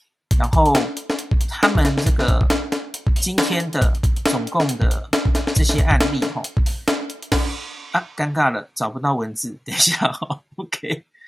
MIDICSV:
0, 0, Header, 1, 2, 480
1, 0, Start_track
1, 0, Tempo, 437956
1, 340, Time_signature, 4, 2, 24, 8
1, 10664, End_track
2, 0, Start_track
2, 0, Title_t, "Drums"
2, 339, Note_on_c, 9, 42, 82
2, 340, Note_on_c, 9, 36, 106
2, 449, Note_off_c, 9, 36, 0
2, 449, Note_off_c, 9, 42, 0
2, 480, Note_on_c, 9, 42, 41
2, 580, Note_on_c, 9, 36, 92
2, 581, Note_off_c, 9, 42, 0
2, 581, Note_on_c, 9, 42, 68
2, 690, Note_off_c, 9, 36, 0
2, 691, Note_off_c, 9, 42, 0
2, 718, Note_on_c, 9, 42, 43
2, 820, Note_off_c, 9, 42, 0
2, 820, Note_on_c, 9, 38, 115
2, 820, Note_on_c, 9, 42, 85
2, 930, Note_off_c, 9, 38, 0
2, 930, Note_off_c, 9, 42, 0
2, 1060, Note_on_c, 9, 42, 65
2, 1170, Note_off_c, 9, 42, 0
2, 1201, Note_on_c, 9, 38, 48
2, 1300, Note_on_c, 9, 42, 84
2, 1311, Note_off_c, 9, 38, 0
2, 1410, Note_off_c, 9, 42, 0
2, 1440, Note_on_c, 9, 36, 93
2, 1542, Note_on_c, 9, 42, 65
2, 1550, Note_off_c, 9, 36, 0
2, 1652, Note_off_c, 9, 42, 0
2, 1784, Note_on_c, 9, 38, 109
2, 1784, Note_on_c, 9, 42, 84
2, 1893, Note_off_c, 9, 38, 0
2, 1893, Note_off_c, 9, 42, 0
2, 1921, Note_on_c, 9, 36, 92
2, 2026, Note_on_c, 9, 38, 39
2, 2026, Note_on_c, 9, 42, 69
2, 2030, Note_off_c, 9, 36, 0
2, 2135, Note_off_c, 9, 38, 0
2, 2135, Note_off_c, 9, 42, 0
2, 2165, Note_on_c, 9, 38, 42
2, 2262, Note_on_c, 9, 36, 106
2, 2264, Note_on_c, 9, 42, 82
2, 2275, Note_off_c, 9, 38, 0
2, 2371, Note_off_c, 9, 36, 0
2, 2374, Note_off_c, 9, 42, 0
2, 2403, Note_on_c, 9, 38, 35
2, 2501, Note_on_c, 9, 36, 94
2, 2502, Note_on_c, 9, 42, 67
2, 2513, Note_off_c, 9, 38, 0
2, 2611, Note_off_c, 9, 36, 0
2, 2611, Note_off_c, 9, 42, 0
2, 2640, Note_on_c, 9, 36, 90
2, 2741, Note_on_c, 9, 38, 115
2, 2741, Note_on_c, 9, 42, 86
2, 2750, Note_off_c, 9, 36, 0
2, 2850, Note_off_c, 9, 38, 0
2, 2850, Note_off_c, 9, 42, 0
2, 2982, Note_on_c, 9, 38, 46
2, 2982, Note_on_c, 9, 42, 67
2, 3092, Note_off_c, 9, 38, 0
2, 3092, Note_off_c, 9, 42, 0
2, 3222, Note_on_c, 9, 42, 87
2, 3332, Note_off_c, 9, 42, 0
2, 3360, Note_on_c, 9, 36, 96
2, 3464, Note_on_c, 9, 46, 79
2, 3470, Note_off_c, 9, 36, 0
2, 3574, Note_off_c, 9, 46, 0
2, 3704, Note_on_c, 9, 38, 114
2, 3704, Note_on_c, 9, 42, 84
2, 3814, Note_off_c, 9, 38, 0
2, 3814, Note_off_c, 9, 42, 0
2, 3946, Note_on_c, 9, 42, 68
2, 4055, Note_off_c, 9, 42, 0
2, 4087, Note_on_c, 9, 42, 42
2, 4182, Note_on_c, 9, 36, 108
2, 4187, Note_off_c, 9, 42, 0
2, 4187, Note_on_c, 9, 42, 82
2, 4292, Note_off_c, 9, 36, 0
2, 4296, Note_off_c, 9, 42, 0
2, 4326, Note_on_c, 9, 42, 42
2, 4421, Note_on_c, 9, 36, 98
2, 4426, Note_off_c, 9, 42, 0
2, 4426, Note_on_c, 9, 42, 68
2, 4531, Note_off_c, 9, 36, 0
2, 4535, Note_off_c, 9, 42, 0
2, 4564, Note_on_c, 9, 42, 43
2, 4664, Note_off_c, 9, 42, 0
2, 4664, Note_on_c, 9, 38, 115
2, 4664, Note_on_c, 9, 42, 88
2, 4773, Note_off_c, 9, 38, 0
2, 4773, Note_off_c, 9, 42, 0
2, 4901, Note_on_c, 9, 42, 68
2, 5010, Note_off_c, 9, 42, 0
2, 5040, Note_on_c, 9, 38, 47
2, 5140, Note_on_c, 9, 42, 86
2, 5150, Note_off_c, 9, 38, 0
2, 5249, Note_off_c, 9, 42, 0
2, 5278, Note_on_c, 9, 36, 98
2, 5382, Note_on_c, 9, 42, 68
2, 5388, Note_off_c, 9, 36, 0
2, 5491, Note_off_c, 9, 42, 0
2, 5622, Note_on_c, 9, 38, 113
2, 5622, Note_on_c, 9, 42, 86
2, 5732, Note_off_c, 9, 38, 0
2, 5732, Note_off_c, 9, 42, 0
2, 5759, Note_on_c, 9, 36, 95
2, 5862, Note_on_c, 9, 38, 39
2, 5862, Note_on_c, 9, 42, 70
2, 5868, Note_off_c, 9, 36, 0
2, 5972, Note_off_c, 9, 38, 0
2, 5972, Note_off_c, 9, 42, 0
2, 5998, Note_on_c, 9, 38, 42
2, 6099, Note_on_c, 9, 36, 107
2, 6099, Note_on_c, 9, 42, 84
2, 6107, Note_off_c, 9, 38, 0
2, 6208, Note_off_c, 9, 36, 0
2, 6209, Note_off_c, 9, 42, 0
2, 6239, Note_on_c, 9, 38, 35
2, 6339, Note_on_c, 9, 36, 94
2, 6339, Note_on_c, 9, 42, 68
2, 6349, Note_off_c, 9, 38, 0
2, 6448, Note_off_c, 9, 36, 0
2, 6448, Note_off_c, 9, 42, 0
2, 6478, Note_on_c, 9, 36, 92
2, 6582, Note_on_c, 9, 38, 118
2, 6582, Note_on_c, 9, 42, 88
2, 6587, Note_off_c, 9, 36, 0
2, 6691, Note_off_c, 9, 38, 0
2, 6691, Note_off_c, 9, 42, 0
2, 6819, Note_on_c, 9, 38, 46
2, 6819, Note_on_c, 9, 42, 67
2, 6929, Note_off_c, 9, 38, 0
2, 6929, Note_off_c, 9, 42, 0
2, 7062, Note_on_c, 9, 42, 85
2, 7171, Note_off_c, 9, 42, 0
2, 7198, Note_on_c, 9, 36, 95
2, 7301, Note_on_c, 9, 46, 80
2, 7308, Note_off_c, 9, 36, 0
2, 7411, Note_off_c, 9, 46, 0
2, 7536, Note_on_c, 9, 38, 113
2, 7536, Note_on_c, 9, 42, 88
2, 7646, Note_off_c, 9, 38, 0
2, 7646, Note_off_c, 9, 42, 0
2, 7778, Note_on_c, 9, 42, 71
2, 7888, Note_off_c, 9, 42, 0
2, 7918, Note_on_c, 9, 42, 43
2, 8020, Note_on_c, 9, 36, 99
2, 8020, Note_on_c, 9, 38, 101
2, 8020, Note_on_c, 9, 49, 87
2, 8028, Note_off_c, 9, 42, 0
2, 8130, Note_off_c, 9, 36, 0
2, 8130, Note_off_c, 9, 38, 0
2, 8130, Note_off_c, 9, 49, 0
2, 10664, End_track
0, 0, End_of_file